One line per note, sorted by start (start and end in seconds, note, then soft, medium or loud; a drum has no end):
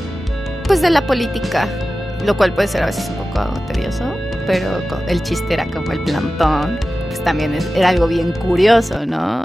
0.00 0.24 E2 medium
0.00 0.27 A2 medium
0.00 0.63 C#3 medium
0.00 0.24 E3 medium
0.00 0.27 A3 medium
0.00 6.77 A3 medium
0.00 0.26 B3 medium
0.00 0.63 B3 medium
0.00 0.27 C#4 medium
0.00 0.07 E4 medium
0.00 0.28 E4 medium
0.07 0.45 E4 soft
0.26 0.46 E3 medium
0.26 0.65 A3 medium
0.26 0.47 B3 medium
0.26 0.45 C#4 medium
0.26 0.43 E4 medium
0.26 0.66 C#5 medium
0.26 kick medium
0.45 0.64 B3 soft
0.45 0.65 C#4 soft
0.45 0.65 E4 medium
0.45 floor tom medium
0.64 1.39 A1 medium
0.64 1.23 A2 medium
0.64 1.23 F3 medium
0.64 3.70 F3 medium
0.64 1.23 A3 medium
0.64 2.18 A3 medium
0.64 3.70 C4 medium
0.64 1.23 C4 medium
0.64 1.21 F4 medium
0.64 2.96 C5 loud
0.64 kick loud
0.64 floor tom loud
0.86 1.23 F4 medium
1.04 1.42 A4 medium
1.22 1.41 A3 soft
1.22 1.42 C4 soft
1.22 1.42 F4 medium
1.22 1.61 F4 medium
1.22 floor tom medium
1.41 2.54 A1 loud
1.41 1.61 A2 medium
1.41 1.62 F3 medium
1.41 1.62 A3 medium
1.41 1.61 C4 medium
1.41 1.59 F4 medium
1.41 1.79 A4 medium
1.41 snare loud
1.61 1.79 A3 soft
1.61 1.81 C4 medium
1.61 1.81 F4 medium
1.61 1.98 F4 medium
1.80 2.17 F3 medium
1.80 2.18 A3 medium
1.80 2.20 C4 medium
1.80 2.20 F4 medium
1.80 2.58 A4 medium
1.80 floor tom medium
2.00 2.37 F4 medium
2.18 2.38 F3 medium
2.18 3.69 A3 medium
2.18 2.39 A3 medium
2.18 2.38 C4 medium
2.18 2.36 F4 medium
2.18 floor tom medium
2.37 2.95 A3 soft
2.37 2.96 C4 medium
2.37 2.96 F4 medium
2.37 2.76 F4 soft
2.59 3.32 A1 medium
2.59 2.95 A4 medium
2.59 2.77 D5 medium
2.78 3.15 F4 medium
2.78 2.96 E5 medium
2.78 floor tom medium
2.96 3.16 A2 medium
2.96 3.16 F3 medium
2.96 3.16 A3 loud
2.96 3.16 C4 medium
2.96 3.14 F4 medium
2.96 3.34 A4 medium
2.96 3.15 F5 medium
2.96 snare loud
3.15 3.35 A3 medium
3.15 3.36 C4 medium
3.15 3.35 F4 medium
3.15 3.54 F4 soft
3.15 3.35 G5 medium
3.35 3.71 G1 medium
3.35 3.54 F3 medium
3.35 3.55 A3 medium
3.35 3.54 C4 medium
3.35 3.52 F4 medium
3.35 3.73 A4 medium
3.35 3.72 A5 medium
3.35 kick medium
3.53 3.74 A3 soft
3.53 3.74 C4 soft
3.53 3.73 F4 medium
3.53 3.74 F4 medium
3.53 floor tom medium
3.73 4.28 A1 medium
3.73 4.31 A2 medium
3.73 6.79 C#3 medium
3.73 4.31 E3 medium
3.73 4.10 A3 medium
3.73 4.32 B3 medium
3.73 6.79 B3 medium
3.73 4.31 C#4 medium
3.73 4.29 E4 medium
3.73 5.32 C#5 loud
3.73 kick medium
3.73 floor tom loud
3.93 4.29 E4 medium
4.12 4.48 A3 medium
4.30 4.50 A1 medium
4.30 4.50 B3 soft
4.30 4.51 C#4 soft
4.30 4.50 E4 medium
4.30 4.67 E4 medium
4.30 floor tom medium
4.50 5.62 A1 loud
4.50 4.70 A2 medium
4.50 4.70 E3 medium
4.50 4.87 A3 medium
4.50 4.70 B3 medium
4.50 4.70 C#4 medium
4.50 4.68 E4 medium
4.50 snare medium
4.69 4.88 B3 soft
4.69 4.89 C#4 medium
4.69 5.07 E4 medium
4.69 4.89 E4 medium
4.88 5.25 E3 medium
4.88 5.26 A3 medium
4.88 5.27 B3 medium
4.88 5.27 C#4 medium
4.88 5.28 E4 medium
4.88 floor tom medium
5.08 5.45 E4 medium
5.08 floor tom medium
5.27 5.46 E3 medium
5.27 5.64 A3 medium
5.27 5.47 B3 medium
5.27 5.46 C#4 medium
5.27 5.44 E4 medium
5.27 5.68 A4 medium
5.27 floor tom medium
5.45 6.04 B3 soft
5.45 6.04 C#4 soft
5.45 6.04 E4 soft
5.45 5.84 E4 medium
5.65 6.39 E2 medium
5.65 6.03 A3 medium
5.70 6.04 A4 medium
5.86 6.22 E4 soft
5.86 floor tom medium
6.03 6.23 A2 medium
6.03 6.24 E3 medium
6.03 6.42 A3 medium
6.03 6.24 B3 medium
6.03 6.23 C#4 medium
6.03 6.22 E4 medium
6.03 6.47 B4 medium
6.03 snare loud
6.23 6.42 B3 soft
6.23 6.43 C#4 soft
6.23 6.43 E4 soft
6.23 6.60 E4 medium
6.42 6.62 E3 medium
6.42 6.80 A3 medium
6.42 6.62 B3 medium
6.42 6.61 C#4 medium
6.42 6.60 E4 medium
6.42 6.85 C#5 loud
6.42 kick medium
6.61 6.81 B3 soft
6.61 6.82 C#4 medium
6.61 6.81 E4 medium
6.61 floor tom medium
6.80 7.55 A1 medium
6.80 7.39 A2 medium
6.80 7.39 F3 medium
6.80 8.96 F3 medium
6.80 8.35 A3 medium
6.80 8.96 A3 medium
6.80 7.39 A3 medium
6.80 8.96 C4 medium
6.80 7.39 C4 medium
6.80 7.37 F4 medium
6.80 8.96 C5 loud
6.80 kick loud
6.80 floor tom loud
7.00 7.37 F4 medium
7.19 7.56 A4 medium
7.38 7.57 A3 soft
7.38 7.58 C4 soft
7.38 7.58 F4 medium
7.38 7.76 F4 soft
7.38 floor tom medium
7.57 8.70 A1 loud
7.57 7.77 A2 medium
7.57 7.77 F3 medium
7.57 7.78 A3 medium
7.57 7.77 C4 medium
7.57 7.75 F4 medium
7.57 7.95 A4 medium
7.57 snare loud
7.76 7.95 A3 soft
7.76 7.96 C4 medium
7.76 7.96 F4 medium
7.76 8.15 F4 soft
7.95 8.33 F3 medium
7.95 8.34 A3 medium
7.95 8.35 C4 medium
7.95 8.36 F4 medium
7.95 8.73 A4 medium
7.95 kick medium
7.95 floor tom medium
8.17 8.54 F4 soft
8.34 8.54 F3 medium
8.34 8.54 A3 medium
8.34 8.96 A3 medium
8.34 8.54 C4 medium
8.34 8.52 F4 medium
8.34 floor tom medium
8.53 8.96 A3 soft
8.53 8.96 C4 soft
8.53 8.96 F4 medium
8.53 8.93 F4 soft
8.74 8.96 A1 medium
8.74 8.96 A4 soft
8.93 floor tom medium